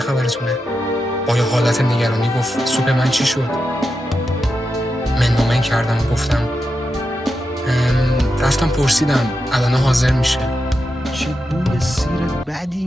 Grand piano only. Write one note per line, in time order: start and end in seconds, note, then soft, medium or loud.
0.00 0.68 D3 medium
0.00 0.63 D4 medium
0.00 0.64 F4 medium
0.00 0.68 A5 medium
0.66 1.57 G2 medium
0.66 1.62 A#3 medium
0.66 1.60 D4 medium
0.66 1.61 G4 medium
1.61 2.52 G2 medium
1.61 2.55 G3 medium
1.61 2.55 B3 medium
1.61 2.56 D4 medium
1.61 2.56 F4 medium
1.61 2.56 B4 medium
2.55 3.46 C3 medium
2.55 3.49 C4 medium
2.55 3.49 E4 medium
2.55 3.50 G4 medium
3.48 4.40 E3 medium
3.48 3.56 G3 soft
3.48 4.44 B3 medium
3.48 4.43 D4 medium
3.48 4.43 E4 medium
3.48 4.44 B4 medium
3.55 4.46 G#3 medium
4.43 5.35 A2 medium
4.43 5.38 E4 medium
4.43 4.51 G#4 medium
4.43 5.38 C5 medium
4.51 5.42 A4 medium
5.38 6.28 A2 medium
5.38 6.32 G3 medium
5.38 6.32 A3 medium
5.38 6.33 C#4 medium
5.38 5.45 G#4 medium
5.38 6.33 E5 medium
5.46 6.32 A4 medium
6.30 7.22 D3 medium
6.30 8.16 D4 medium
6.30 8.16 F4 medium
6.30 8.17 A4 medium
8.17 9.10 G2 medium
8.17 10.04 G3 medium
8.17 10.04 B3 medium
8.17 10.04 D4 medium
8.17 10.05 F4 medium
8.17 10.05 B4 medium
10.07 10.99 C3 medium
10.07 11.93 C4 medium
10.07 11.94 E4 medium
10.07 11.94 G4 medium
11.97 12.43 A3 medium
11.97 12.43 C4 medium
11.97 12.43 D4 medium
11.97 12.43 F4 medium
11.97 12.43 C5 medium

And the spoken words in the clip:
خبرتونه؟ با یه حالت نگرانی گفت سوپ من چی شد؟ من نومن کردم و گفتم "ام، رفتم پرسیدم الان حاضر میشه. چه بوی سیر بدی